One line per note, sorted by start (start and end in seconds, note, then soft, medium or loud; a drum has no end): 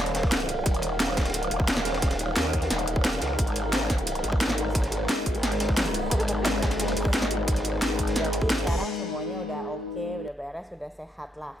0.00 0.65 D#1 loud
0.00 8.63 D#4 medium
0.00 6.07 A#4 medium
0.00 3.35 F5 medium
0.00 3.35 F#5 medium
0.06 snare soft
0.06 closed hi-hat soft
0.15 snare loud
0.15 closed hi-hat medium
0.15 ride medium
0.23 kick loud
0.23 snare soft
0.32 snare loud
0.32 closed hi-hat medium
0.32 ride medium
0.40 closed hi-hat soft
0.49 closed hi-hat medium
0.49 ride medium
0.66 1.25 D#1 loud
0.66 kick loud
0.66 closed hi-hat medium
0.66 ride medium
0.74 closed hi-hat soft
0.82 closed hi-hat medium
0.82 ride medium
1.00 snare loud
1.00 closed hi-hat medium
1.00 ride medium
1.09 snare medium
1.17 kick loud
1.17 snare medium
1.17 snare soft
1.17 closed hi-hat medium
1.17 ride medium
1.21 1.50 D1 loud
1.21 snare medium
1.21 ride medium
1.25 snare loud
1.25 closed hi-hat soft
1.25 ride medium
1.30 snare medium
1.30 ride medium
1.34 closed hi-hat medium
1.34 ride medium
1.43 closed hi-hat soft
1.51 2.35 D#1 loud
1.51 closed hi-hat medium
1.51 ride medium
1.60 kick loud
1.68 snare loud
1.68 closed hi-hat medium
1.68 ride medium
1.77 snare medium
1.77 closed hi-hat soft
1.85 snare loud
1.85 closed hi-hat medium
1.85 ride medium
1.94 snare loud
1.94 ride medium
2.02 kick loud
2.02 snare loud
2.02 closed hi-hat medium
2.02 ride medium
2.11 snare loud
2.11 closed hi-hat soft
2.11 ride medium
2.19 closed hi-hat medium
2.19 ride medium
2.35 2.69 D#2 loud
2.35 snare loud
2.35 closed hi-hat medium
2.35 ride loud
2.45 ride soft
2.53 kick medium
2.53 closed hi-hat medium
2.53 ride medium
2.62 snare medium
2.62 closed hi-hat soft
2.70 3.20 D#1 loud
2.70 snare soft
2.70 closed hi-hat medium
2.70 ride medium
2.78 closed hi-hat soft
2.78 ride soft
2.87 closed hi-hat medium
2.87 ride medium
2.96 kick loud
3.04 snare loud
3.04 closed hi-hat medium
3.04 ride medium
3.13 closed hi-hat soft
3.21 3.37 C#2 loud
3.21 snare loud
3.21 closed hi-hat medium
3.21 ride medium
3.39 4.23 G#1 loud
3.39 8.63 G#3 medium
3.39 8.63 B4 medium
3.39 kick loud
3.39 closed hi-hat medium
3.39 ride medium
3.47 closed hi-hat soft
3.56 closed hi-hat medium
3.56 ride medium
3.73 snare loud
3.73 closed hi-hat medium
3.73 ride medium
3.81 snare medium
3.90 kick loud
3.90 snare soft
3.90 closed hi-hat medium
3.90 ride medium
3.98 closed hi-hat soft
4.07 closed hi-hat medium
4.07 ride medium
4.15 closed hi-hat soft
4.24 5.08 G#1 loud
4.24 closed hi-hat medium
4.24 ride medium
4.32 kick loud
4.40 snare loud
4.40 closed hi-hat medium
4.40 ride medium
4.49 snare medium
4.49 closed hi-hat soft
4.58 closed hi-hat medium
4.58 ride medium
4.75 kick loud
4.75 closed hi-hat medium
4.75 ride medium
4.84 snare soft
4.84 closed hi-hat soft
4.92 closed hi-hat medium
4.92 ride medium
5.09 snare loud
5.09 closed hi-hat medium
5.09 ride medium
5.18 ride soft
5.26 6.10 G#1 loud
5.26 kick medium
5.26 closed hi-hat medium
5.26 ride medium
5.35 closed hi-hat soft
5.43 snare medium
5.43 snare soft
5.43 closed hi-hat medium
5.43 ride medium
5.52 snare medium
5.52 closed hi-hat soft
5.60 snare loud
5.60 closed hi-hat medium
5.60 ride medium
5.69 kick loud
5.69 snare soft
5.77 snare loud
5.77 closed hi-hat medium
5.77 ride medium
5.86 closed hi-hat soft
5.94 closed hi-hat medium
5.94 ride medium
6.11 6.70 G#1 loud
6.11 8.65 G#4 medium
6.11 kick loud
6.11 closed hi-hat loud
6.11 ride medium
6.20 closed hi-hat soft
6.28 closed hi-hat medium
6.28 ride medium
6.44 snare loud
6.44 closed hi-hat medium
6.44 ride medium
6.55 snare medium
6.62 kick loud
6.62 snare loud
6.62 snare soft
6.62 closed hi-hat medium
6.62 ride medium
6.70 6.95 G1 loud
6.70 snare loud
6.70 closed hi-hat soft
6.70 ride medium
6.79 snare loud
6.79 closed hi-hat loud
6.79 ride medium
6.88 snare loud
6.88 closed hi-hat soft
6.88 ride medium
6.97 7.81 G#1 loud
6.97 closed hi-hat medium
6.97 ride medium
7.05 kick loud
7.13 snare loud
7.13 closed hi-hat medium
7.13 ride medium
7.22 snare soft
7.22 snare medium
7.22 closed hi-hat soft
7.31 closed hi-hat medium
7.31 ride medium
7.48 kick loud
7.48 closed hi-hat loud
7.48 ride medium
7.56 snare soft
7.56 closed hi-hat soft
7.64 closed hi-hat medium
7.64 ride medium
7.82 8.66 G#1 loud
7.82 snare loud
7.82 closed hi-hat loud
7.82 ride medium
7.90 ride soft
7.99 kick medium
7.99 closed hi-hat medium
7.99 ride medium
8.07 snare medium
8.07 closed hi-hat soft
8.16 snare soft
8.16 closed hi-hat loud
8.16 ride medium
8.24 closed hi-hat soft
8.24 ride soft
8.33 closed hi-hat medium
8.33 ride medium
8.42 kick loud
8.50 snare loud
8.50 closed hi-hat loud
8.50 ride medium
8.58 closed hi-hat soft
8.58 ride medium
8.67 8.83 D#1 loud
8.67 kick loud
8.67 crash medium